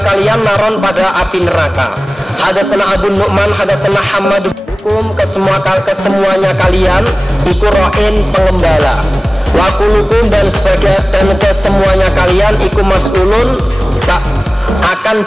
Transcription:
0.01 F#2, closed hi-hat
0.11 closed hi-hat
0.22 C#3, snare, closed hi-hat
0.33 C#3, closed hi-hat
0.44 C#3, closed hi-hat
0.55 A2, closed hi-hat
0.66 closed hi-hat
0.77 F#3 A3 C#4, closed hi-hat
0.88 closed hi-hat
0.98 A3, closed hi-hat
1.09 closed hi-hat
1.20 F#1, closed hi-hat
1.31 closed hi-hat
1.42 F#2, closed hi-hat
1.53 F#2, closed hi-hat
1.64 E2, closed hi-hat
1.75 F#2, closed hi-hat
1.85 closed hi-hat, open hi-hat
1.96 C#3, snare, closed hi-hat
2.07 C#3, closed hi-hat
2.18 C#3, closed hi-hat
2.29 A2, closed hi-hat
2.40 closed hi-hat
2.51 snare, closed hi-hat
2.61 F#3 A3 C#4, closed hi-hat
2.72 A3, closed hi-hat
2.83 closed hi-hat
2.94 F#1, closed hi-hat
3.05 closed hi-hat
3.15 F#2, closed hi-hat
3.27 F#2, snare, closed hi-hat
3.37 E2, closed hi-hat
3.48 F#2, closed hi-hat
3.59 closed hi-hat
3.69 C#3, snare, closed hi-hat
3.81 C#3, closed hi-hat
3.92 C#3, closed hi-hat
4.03 A2, closed hi-hat
4.14 closed hi-hat
4.24 F#3 A3 C#4, closed hi-hat
4.35 closed hi-hat
4.46 A3, closed hi-hat
4.57 closed hi-hat
4.68 F#1, snare, closed hi-hat
4.79 closed hi-hat
4.89 F#2, closed hi-hat
5.01 F#2, closed hi-hat
5.11 E2, closed hi-hat
5.22 F#2, closed hi-hat
5.33 closed hi-hat, open hi-hat
5.44 C#3, snare, closed hi-hat
5.55 C#3, closed hi-hat
5.66 C#3, closed hi-hat
5.76 A2, snare, closed hi-hat
5.87 snare, closed hi-hat
5.98 F#3, snare, closed hi-hat
6.09 F#3 A3 C#4, snare, closed hi-hat
6.31 high tom
6.42 mid tom
6.53 mid tom
6.63 F#2, kick, closed hi-hat, ride
6.74 F#2, snare, closed hi-hat
6.85 F#1 E2, closed hi-hat, open hi-hat
6.96 F#2, closed hi-hat
7.06 kick, snare, clap, closed hi-hat, ride
7.18 C#3, snare, closed hi-hat
7.29 F#1 C#3, closed hi-hat, open hi-hat
7.39 C#3, closed hi-hat
7.50 A2, kick, closed hi-hat, ride
7.61 closed hi-hat
7.72 C#2 F#3 A3 C#4, closed hi-hat, open hi-hat
7.83 closed hi-hat
7.94 A3, kick, snare, clap, closed hi-hat, ride
8.05 closed hi-hat
8.16 F#1, closed hi-hat, open hi-hat
8.27 closed hi-hat
8.37 F#2, kick, closed hi-hat, ride
8.48 F#2, closed hi-hat
8.58 F#1 E2, closed hi-hat, open hi-hat
8.70 F#2, closed hi-hat
8.81 kick, snare, clap, closed hi-hat, open hi-hat, ride
8.92 C#3, snare, closed hi-hat
9.03 F#1 C#3, closed hi-hat, open hi-hat
9.14 C#3, closed hi-hat
9.24 A2, kick, closed hi-hat, ride
9.35 closed hi-hat
9.46 C#2, kick, snare, closed hi-hat, open hi-hat
9.57 F#3 A3 C#4, closed hi-hat
9.67 A3, kick, snare, clap, closed hi-hat, ride
9.79 closed hi-hat
9.90 F#1, closed hi-hat, open hi-hat
10.01 closed hi-hat
10.11 F#2, kick, closed hi-hat, ride
10.22 F#2, snare, closed hi-hat
10.33 F#1 E2, closed hi-hat, open hi-hat
10.44 F#2, closed hi-hat
10.54 kick, snare, clap, closed hi-hat, ride
10.66 C#3, snare, closed hi-hat
10.77 F#1 C#3, closed hi-hat, open hi-hat
10.87 C#3, closed hi-hat
10.98 A2, kick, closed hi-hat, ride
11.09 closed hi-hat
11.20 C#2 F#3 A3 C#4, closed hi-hat, open hi-hat
11.31 closed hi-hat
11.41 A3, kick, snare, clap, closed hi-hat, ride
11.53 closed hi-hat
11.63 F#1, closed hi-hat, open hi-hat
11.75 closed hi-hat
11.85 F#2, kick, closed hi-hat, ride
11.96 F#2, closed hi-hat
12.07 F#1 E2, open hi-hat
12.18 F#2, closed hi-hat
12.28 kick, snare, clap, closed hi-hat, open hi-hat, ride
12.40 C#3, snare, closed hi-hat
12.50 F#1 C#3, closed hi-hat, open hi-hat
12.61 C#3, closed hi-hat
12.72 A2, kick, closed hi-hat, ride
12.83 closed hi-hat
12.94 F#1, kick, snare, closed hi-hat, open hi-hat
13.05 F#3 A3 C#4, closed hi-hat
13.16 E2, kick, snare, clap, closed hi-hat, ride
13.27 closed hi-hat
13.37 F#1 F#2, closed hi-hat, open hi-hat
13.48 closed hi-hat
13.59 F#2, kick, closed hi-hat, ride
13.70 F#2, snare, closed hi-hat
13.81 F#1 E2, closed hi-hat, open hi-hat
13.92 F#2, closed hi-hat
14.02 kick, snare, clap, closed hi-hat, ride
14.14 C#3, snare, closed hi-hat
14.24 F#1 C#3, closed hi-hat, open hi-hat
14.35 F#2, closed hi-hat
14.46 A2, kick, closed hi-hat, ride
14.57 closed hi-hat
14.68 C#2 F#3 A3 C#4, closed hi-hat, open hi-hat
14.79 closed hi-hat

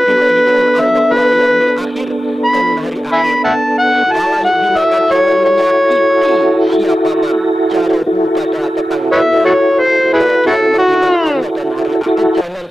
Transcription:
Already playing: B4
0.08 B3 D4 A4
0.80 E5
1.12 B4
2.44 B5
3.13 E5 G#5 B5
3.44 E5 F#5 A5
3.78 F#5
4.07 E4 F#4 A4
4.11 A5
4.44 F#5
4.78 E5
5.12 C#5
5.44 C#5
8.06 E4 F#4 A4
9.12 B4 C#5 E5
9.45 F#4 A4 C#5
9.79 C5
10.13 E4 G#4 B4
10.47 E4 F#4 A4
10.79 F#4
12.06 E4 F#4 A4

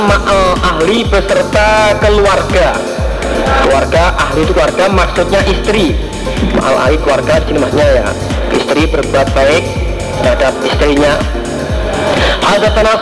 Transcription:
0.07 G1 A#3 C4 F4 G4 A4 C5 F5 A5, kick, crash, tambourine, impact
0.20 A#4, tambourine, low conga
0.32 F1, open hi-hat, low conga
0.45 G1 C5, tambourine, high conga
0.56 G4, kick, snare, tambourine
0.69 tambourine
0.80 A#3 C4 F4 G4 A4, finger snap, open hi-hat, high conga
0.94 tambourine
1.05 kick, tambourine
1.18 F4, tambourine, high conga
1.28 G1 A#3 C4 F4 G4 A4, finger snap, open hi-hat
1.41 C5, tambourine
1.53 C5, kick, snare, tambourine
1.66 A#3 C4 F4 G4 A#4, snare, tambourine
1.77 G1 A#3 C4 F4 G4 A4, open hi-hat
1.90 C5, tambourine, high conga
2.01 G1 G4, kick, tambourine
2.14 tambourine, low conga
2.25 F1, open hi-hat, low conga
2.39 G1, tambourine, high conga
2.50 kick, snare, tambourine
2.63 F4, tambourine
2.74 A#3 C4 F4 G4 A4, open hi-hat, high conga
2.87 C5, tambourine
2.98 C5, kick, tambourine
3.11 A#4, tambourine, high conga
3.22 A#1 A#3 C4 F4 G4 A4, finger snap, open hi-hat
3.35 D1 C5, tambourine
3.46 G4, kick, snare, tambourine
3.60 A#3 C4 F4 G4 A#4, tambourine
3.70 D2 A#3 C4 F4 G4 A4, open hi-hat
3.84 tambourine, high conga
3.95 G1 A5, kick, tambourine
4.08 F4, tambourine, low conga
4.19 F1, open hi-hat, low conga
4.31 G1 C5, tambourine, high conga
4.43 C5, kick, snare, tambourine
4.56 A#4, tambourine
4.67 A#3 C4 F4 G4 A4, finger snap, open hi-hat, high conga
4.81 C5, tambourine
4.92 G4, kick
5.04 tambourine, high conga
5.16 G1 A#3 C4 F4 G4 A4, finger snap, open hi-hat
5.29 tambourine
5.40 kick, snare, tambourine
5.53 A#3 C4 F4 G4 A#4, snare, tambourine
5.64 G1 A#3 C4 F4 G4 A4, open hi-hat
5.77 C5, tambourine, high conga
5.88 G1 C5, kick, tambourine
6.02 A#4, tambourine, low conga
6.12 F1, open hi-hat, low conga
6.25 G1 C5, tambourine, high conga
6.37 G4, kick, snare, tambourine
6.50 finger snap, tambourine
6.60 A#3 C4 F4 G4 A4, open hi-hat, high conga
6.74 tambourine
6.85 kick, tambourine
6.98 F4, tambourine, high conga
7.09 C2 A#3 C4 F4 G4 A#4, finger snap, open hi-hat
7.23 G1 A4, tambourine
7.34 F4, kick, snare, tambourine
7.46 A#3 C4 F4 G4 A4, tambourine
7.58 D5, open hi-hat
7.71 G1 A#4, tambourine, high conga
7.82 G1 A5, kick, tambourine
7.96 tambourine, low conga
8.06 F1 G4, open hi-hat, low conga
8.20 G1, tambourine, high conga
8.30 kick, snare, tambourine
8.44 F4, tambourine
8.54 A#3 C4 F4 G4 A4, finger snap, open hi-hat, high conga
8.68 C5, tambourine
8.79 C5, kick, tambourine
8.92 A#4, tambourine, high conga
9.03 G1 A#3 C4 F4 G4 A4, finger snap, open hi-hat
9.16 C5, tambourine
9.27 kick, snare, tambourine
9.40 A#3 C4 F4 G4 A#4, snare, tambourine
9.51 G1 A#3 C4 F4 G4 A4, open hi-hat
9.64 tambourine, high conga
9.76 G1, kick, tambourine
9.88 F4, tambourine, low conga
9.99 F1, open hi-hat, low conga
10.13 G1 C5, tambourine, high conga
10.24 C5, kick, snare, tambourine
10.37 A#4, tambourine
10.48 A#3 C4 F4 G4 A4, open hi-hat, high conga
10.61 C5, tambourine
10.72 kick, tambourine
10.85 tambourine, high conga
10.96 A#1 A#3 C4 F4 G4 A4, finger snap, open hi-hat
11.10 D1, tambourine
11.21 kick, snare, tambourine
11.34 A#3 C4 F4 G4 A#4, tambourine
11.45 D2 A#3 C4 F4 G4 A4, open hi-hat
11.58 C5, tambourine, high conga
11.69 G1 C5 G5, kick, tambourine
11.81 A#4, tambourine, low conga
11.93 F1, open hi-hat, low conga
12.06 G1 C5, tambourine, high conga
12.17 kick, snare, tambourine
12.31 tambourine
12.42 A#3 C4 F4 G4 A4, finger snap, open hi-hat, high conga
12.55 tambourine
12.66 kick, tambourine
12.79 F4, tambourine, high conga

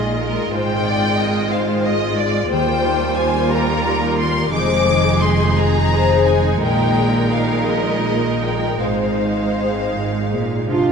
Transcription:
Already playing: A#1 A#2 F3 G#3 D#4 F4 G#4 C5 D#5
0.19 F4 A#4
0.52 G#1 G#2 G#3 C5 G5
0.85 G#3 D5
1.18 D#4 D#5
1.50 F4 C5 F5
1.84 G#4 D#5
2.18 F4 D5
2.50 D#2 D#3 G3 F4 C5 G5
2.85 D#4
3.16 F4 G#5
3.51 A#4 A#5
3.87 F5
4.18 A#4 C6
4.53 F1 F2 F3 G#3 D#4 G#4 D6
4.88 D#3
5.21 F4 C6
5.57 G#4 A#5
5.92 C5
6.27 G#4 G#5
6.61 A#1 A#2 A#4 G5
6.97 G#3
7.32 A#3 F5
7.67 F4 D#5
8.06 G#4
8.44 F4 G5
8.81 G#1 G#2 G#3 D#4 C5 F5
9.20 G#3
9.56 C4
9.93 G#2 F4
10.30 A#2 G#4
10.67 C3 D4 F4 F5
10.87 G2

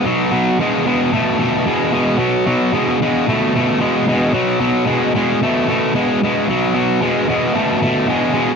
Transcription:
0.05 B2 F#3
0.32 B2 F#3
0.59 B2 G#3
0.87 B2 G#3
1.13 B2 A3
1.39 B2 A3
1.66 B2 G#3
1.92 B2 G#3
2.19 B2 F#3
2.46 B2 F#3
2.73 B2 G#3
3.02 B2 G#3
3.27 B2 A3
3.55 B2 A3
3.80 B2 G#3
4.08 B2 G#3
4.34 B2 F#3
4.61 B2 F#3
4.86 B2 G#3
5.15 B2 G#3
5.42 B2 A3
5.68 B2 A3
5.95 B2 G#3
6.23 B2 G#3
6.49 B2 F#3
6.75 B2 F#3
7.01 B2 G#3
7.29 B2 G#3
7.54 B2 A3
7.82 B2 A3
8.09 B2 G#3
8.35 B2 G#3

